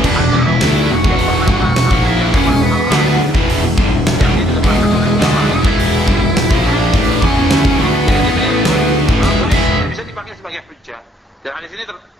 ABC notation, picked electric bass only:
X:1
M:4/4
L:1/16
Q:1/4=104
K:Emix
V:1 name="Picked electric bass" clef=bass
E,,, E,,, E,,, E,,, D,,2 E,,, E,,,3 =G,,, E,,,2 ^A,,,3 | E,,, E,,,2 z D,,2 z E,,,2 E,,, =G,,, E,,,2 E,,, E,,, E,,, | E,,, E,,, E,,, E,,, D,,2 E,,, E,,,3 =G,,, E,,,2 ^A,,,3 | A,,,2 E,, E,,, D,, E,,, D,,2 =G,,, E,, A,,,2 D,,3 A,,, |
E,,, z E,,,2 z12 |]